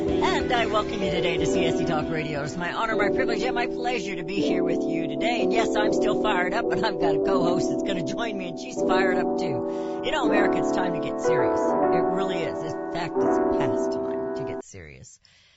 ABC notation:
X:1
M:4/4
L:1/16
Q:"Swing 16ths" 1/4=82
K:Em
V:1 name="Upright piano"
z4 z [Ad] [FB] [DG]2 z6 z | z12 [B,E] [CF] [EA] [Fc]- | [Fc] z3 [FB]2 [DG] [B,E]2 z6 z | z12 z [FB] [EA] [B,E]- |
[B,E] z12 z3 |]
V:2 name="Upright piano"
[E,,G,B,DF]8 [C,G,B,DEF]8 | [E,,G,B,DF]8 [D,A,CEF]8 | [E,,G,B,DF]8 [C,G,B,DEF]8 | [E,,G,B,DF]8 [D,A,CEF]8 |
[E,,G,B,DF]8 [C,G,B,DEF]8 |]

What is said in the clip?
And I welcome you today to CSC Talk Radio. It's my honor, my privilege, and my pleasure to be here with you today. And yes, I'm still fired up, and I've got a co-host that's going to join me, and she's fired up too. You know, America, it's time to get serious. It really is. In fact, it's past time to get serious.